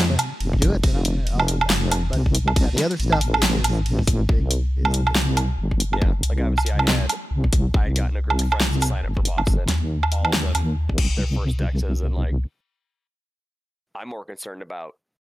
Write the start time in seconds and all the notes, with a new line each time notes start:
Already playing: F2
0.19 closed hi-hat, low woodblock
0.40 F1, ride
0.53 kick
0.62 kick, closed hi-hat
0.83 F1, kick, ride
1.05 closed hi-hat
1.27 ride
1.40 low woodblock
1.48 closed hi-hat
1.61 low woodblock
1.70 snare, clap, ride
1.92 closed hi-hat, low woodblock
2.13 C2, ride
2.26 kick
2.35 closed hi-hat
2.48 low woodblock
2.56 kick, ride
2.78 snare, closed hi-hat
2.91 closed hi-hat
3.00 A1, ride
3.12 low woodblock
3.21 closed hi-hat
3.34 low woodblock
3.43 snare, clap, ride
3.64 closed hi-hat, low woodblock
3.86 ride
3.99 kick
4.07 kick, closed hi-hat
4.29 C2, kick
4.51 closed hi-hat
4.85 low woodblock
4.94 closed hi-hat
5.07 low woodblock
5.15 snare
5.37 closed hi-hat, low woodblock
5.59 G1
5.71 kick
5.80 closed hi-hat
5.93 low woodblock
6.02 kick
6.23 C2, closed hi-hat
6.58 low woodblock
6.66 closed hi-hat
6.79 low woodblock
6.88 snare
7.09 closed hi-hat, low woodblock
7.31 C2
7.44 kick
7.53 kick, closed hi-hat
7.74 C2, kick
7.96 closed hi-hat
8.30 low woodblock
8.39 closed hi-hat
8.52 low woodblock
8.60 snare
8.82 closed hi-hat, low woodblock
9.04 G1
9.17 kick
9.25 closed hi-hat
9.38 low woodblock
9.47 kick
9.68 D#2, snare, closed hi-hat
10.03 low woodblock
10.12 closed hi-hat
10.25 low woodblock
10.33 snare
10.55 D#2, closed hi-hat, low woodblock
10.89 kick
10.98 C2, kick, crash